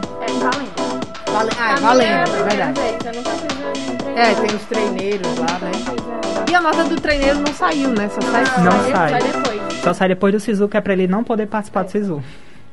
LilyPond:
<<
  \new Staff \with { instrumentName = "String machine" } { \time 4/4 \key c \lydian \tempo 4 = 121 <e'' e'''>1~ | <e'' e'''>1~ | <e'' e'''>1 | <e'' e'''>1~ |
<e'' e'''>1 | }
  \new Staff \with { instrumentName = "Tine electric piano" } { \time 4/4 \key c \lydian <g b d' e'>8. <g b d' e'>16 r8 <g b d' e'>16 r8. <g b d' e'>16 r8 <g b d' e'>16 r8 | <aes ais cis' e'>8. <aes ais cis' e'>16 r8 <aes ais cis' e'>16 r8. <aes ais cis' e'>16 r8 <aes ais cis' e'>16 r8 | <fis a b e'>8. <fis a b e'>16 r8 <fis a b e'>16 r8. <fis a b e'>16 r8 <fis a b e'>16 r8 | <a b d' e'>8. <a b d' e'>16 r8 <a b d' e'>16 r8. <a b d' e'>16 r8 <a b d' e'>16 r8 |
<g b d' e'>8. <g b d' e'>16 r8 <g b d' e'>16 r8. <g b d' e'>16 r8 <g b d' e'>16 r8 | }
  \new Staff \with { instrumentName = "Analog synth bass" } { \clef bass \time 4/4 \key c \lydian c,16 r16 c16 c16 c,16 r16 c16 c16 c,16 r16 c16 c16 c,8 c16 c16 | fis,16 r16 fis,,16 fis,,16 fis,16 r16 fis,,16 fis,,16 fis,16 r16 fis,,16 fis,,16 fis,8 b,16 b,16 | b,,16 r16 b,16 b,16 b,,16 r16 b,16 b,16 b,,16 r16 b,16 b,16 b,,16 r16 b,16 b,16 | g,,16 r16 g,16 g,16 g,,16 r16 g,16 g,16 g,,16 r16 g,16 g,16 g,,8 g,16 g,16 |
c,16 r16 c16 c16 c,16 r16 c16 c16 c,16 r16 c16 c16 c,8 c16 c16 | }
  \new DrumStaff \with { instrumentName = "Drums" } \drummode { \time 4/4 <hh bd>8 hho16 hh16 <hc hh bd>16 hh16 hho16 hh16 <hh bd>16 hc16 hho16 hh16 <hc hh bd>8 hho16 hh16 | <hh bd>8 hho16 hh16 <hc hh bd>16 hh16 hho16 hh16 <hh bd>16 hho16 hho16 hh16 <hc hh bd>8 hho16 hh16 | <hh bd>8 hho16 hh16 <hc hh bd>16 hh16 hho16 hh16 <hh bd>16 hc16 hho16 hh16 <hc hh bd>8 hho16 hh16 | <hh bd>8 hho16 hh16 <hc hh bd>16 hh16 hho16 hh16 <hh bd>16 hho16 hho16 hh16 <hc hh bd>8 hho16 hh16 |
<hh bd>8 hho16 hh16 <hc hh bd>16 hh16 hho16 hh16 <hh bd>16 hc16 hho16 hh16 <hc hh bd>8 hho16 hh16 | }
>>